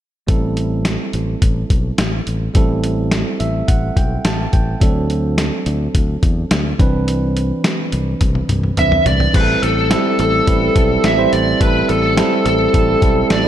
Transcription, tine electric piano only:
0.27 2.50 G3 medium
0.27 2.51 C4 medium
0.27 2.51 E4 medium
0.27 2.52 A4 medium
2.54 4.77 G3 medium
2.54 4.77 C4 medium
2.54 4.78 E4 medium
2.54 4.78 A4 medium
3.40 3.66 E5 medium
3.68 3.94 F#5 medium
3.97 4.23 G5 medium
4.25 4.51 A5 medium
4.53 4.79 G5 medium
4.80 6.75 F#3 medium
4.80 6.75 C4 medium
4.80 6.76 D4 medium
4.80 6.76 A4 medium
6.78 8.73 E3 medium
6.78 8.74 C4 medium
6.78 8.74 D4 medium
6.78 8.74 B4 medium
8.77 9.34 E3 soft
8.77 9.32 C4 soft
8.77 9.34 D4 soft
8.77 9.34 B4 medium
9.33 9.78 G3 medium
9.33 9.78 C4 medium
9.33 9.78 E4 medium
9.33 9.41 G#4 medium
9.41 9.82 A4 medium
9.90 10.35 G3 medium
9.90 10.35 C4 medium
9.90 10.35 E4 medium
9.90 10.35 A4 medium
10.47 10.69 G3 medium
10.47 10.69 C4 medium
10.47 10.70 E4 medium
10.47 10.70 B4 medium
10.75 11.08 G3 medium
10.75 11.09 C4 medium
10.75 11.09 E4 medium
10.75 11.09 A4 medium
11.18 11.51 G3 medium
11.18 11.51 C4 medium
11.18 11.51 E4 medium
11.18 11.52 C5 medium
11.60 12.05 G3 medium
11.60 12.05 C4 medium
11.60 12.05 E4 medium
11.60 12.05 A4 medium
12.17 12.61 G3 medium
12.17 12.61 C4 medium
12.17 12.61 E4 medium
12.17 12.62 A4 medium
12.73 12.96 G3 medium
12.73 12.96 C4 medium
12.73 12.96 E4 medium
12.73 12.96 A4 medium
13.01 13.35 G3 medium
13.01 13.35 C4 medium
13.01 13.35 E4 medium
13.01 13.35 A4 medium
13.44 13.48 G3 medium
13.44 13.48 C4 medium
13.44 13.48 E4 medium

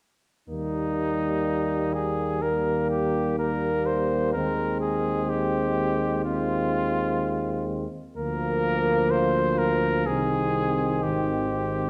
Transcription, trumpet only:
0.49 1.95 D#4 medium
1.94 2.44 G#4 soft
2.42 2.90 A#4 soft
2.90 3.38 G4 soft
3.39 3.88 A#4 soft
3.86 4.33 C5 medium
4.33 4.80 A#4 medium
4.81 5.31 G#4 soft
5.30 6.24 G4 medium
6.25 7.65 F4 medium
8.17 9.12 A#4 medium
9.11 9.60 C5 medium
9.58 10.08 A#4 medium
10.07 11.05 G#4 medium
11.03 11.89 G4 soft

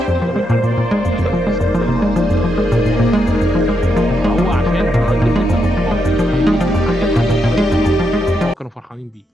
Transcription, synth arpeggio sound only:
0.08 0.19 F2 medium
0.22 0.29 F3 medium
0.36 0.40 G#3 medium
0.50 0.57 A#2 loud
0.63 0.75 A#2 medium
0.77 0.85 A#2 medium
0.91 1.03 G#3 loud
1.05 1.10 F2 medium
1.19 1.30 F2 medium
1.33 1.41 F3 medium
1.47 1.51 G#3 medium
1.61 1.68 F2 medium
1.74 1.86 F3 medium
1.88 1.96 C3 medium
2.02 2.14 G#3 loud
2.16 2.24 F3 medium
2.30 2.41 F2 medium
2.44 2.52 F3 medium
2.58 2.62 G#3 medium
2.72 2.79 A#2 loud
2.86 2.97 A#2 medium
2.99 3.07 A#2 medium
3.13 3.25 G#3 loud
3.27 3.32 F2 medium
3.41 3.53 F2 medium
3.55 3.63 F3 medium
3.69 3.74 G#3 medium
3.83 3.90 F2 medium
3.96 4.08 F3 medium
4.10 4.18 C3 medium
4.24 4.36 G#3 medium
4.38 4.46 F3 medium
4.52 4.64 F2 medium
4.66 4.74 F3 medium
4.80 4.85 G#3 medium
4.94 5.02 A#2 loud
5.08 5.19 A#2 medium
5.22 5.29 A#2 medium
5.36 5.47 G#3 loud
5.49 5.54 F2 medium
5.63 5.75 F2 medium
5.77 5.85 F3 medium
5.91 5.96 G#3 medium
6.05 6.13 F2 medium
6.19 6.30 F3 medium
6.33 6.40 C3 medium
6.47 6.58 G#3 loud
6.61 6.68 F3 medium
6.74 6.86 F2 medium
6.88 6.96 F3 medium
7.02 7.07 G#3 medium
7.16 7.24 A#2 loud
7.30 7.41 A#2 medium
7.44 7.52 A#2 loud
7.58 7.69 G#3 loud
7.72 7.76 F2 medium
7.86 7.97 F2 medium
7.99 8.07 F3 medium
8.13 8.18 G#3 medium
8.27 8.35 F2 medium
8.41 8.53 F3 medium

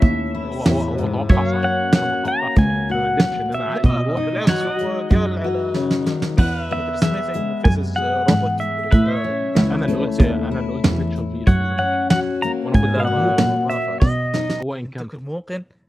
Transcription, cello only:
0.02 0.56 D#2 medium
0.66 1.20 E2 medium
1.30 2.24 F#2 medium
2.57 3.52 C#2 medium
3.84 4.79 B2 medium
5.11 6.06 F#2 medium
6.38 7.33 E2 medium
7.65 8.19 F#2 medium
8.29 8.83 G#2 medium
8.93 9.40 A2 medium
9.55 10.10 C#2 medium
10.20 10.74 D#2 medium
10.84 11.38 E2 medium
11.47 12.42 F#2 medium
12.74 13.28 G#2 loud
13.39 13.92 A#2 medium
14.02 14.62 B2 medium

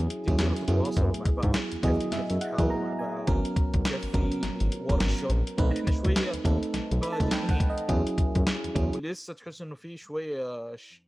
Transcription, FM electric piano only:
0.00 0.28 F#3 medium
0.00 0.28 C#4 medium
0.00 0.28 E4 medium
0.00 0.29 G#4 loud
0.28 0.66 F#3 medium
0.28 0.68 C#4 medium
0.28 0.67 E4 medium
0.28 0.68 G#4 medium
0.68 1.65 F#3 medium
0.68 1.65 B3 medium
0.68 1.65 E4 medium
0.68 1.65 G#4 medium
1.83 2.43 F#3 medium
1.83 2.43 B3 medium
1.83 2.43 E4 medium
1.83 2.44 G#4 medium
1.83 2.10 D#5 medium
2.13 2.39 E5 medium
2.41 2.68 F#5 medium
2.58 3.17 F#3 medium
2.58 3.18 B3 medium
2.58 3.18 E4 medium
2.58 3.18 G#4 medium
2.70 2.97 A#5 medium
2.99 3.26 G#5 medium
3.27 4.01 F#3 medium
3.27 4.02 B3 medium
3.27 4.02 C#4 medium
3.27 4.02 A#4 loud
4.13 4.73 F#3 medium
4.13 4.74 B3 medium
4.13 4.74 C#4 medium
4.13 4.74 A#4 medium
4.89 5.48 F#3 medium
4.89 5.48 B3 medium
4.89 5.48 C#4 medium
4.89 5.49 A#4 medium
5.58 6.32 A3 medium
5.58 6.32 C4 medium
5.58 6.33 D#4 medium
5.58 6.33 B4 loud
6.44 7.04 A3 medium
6.44 7.04 C4 medium
6.44 7.05 D#4 medium
6.44 7.05 A4 medium
7.03 7.11 B5 medium
7.12 7.30 A5 medium
7.20 7.79 A3 medium
7.20 7.79 C4 medium
7.20 7.79 D#4 medium
7.20 7.79 A4 medium
7.32 7.50 G5 medium
7.51 7.69 F#5 medium
7.70 7.88 D#5 medium
7.88 8.63 F#3 medium
7.88 8.63 C#4 medium
7.88 8.63 E4 medium
7.88 8.64 G#4 loud
8.75 9.00 F#3 medium
8.75 9.00 C#4 medium
8.75 9.00 E4 medium
8.75 9.00 G#4 medium

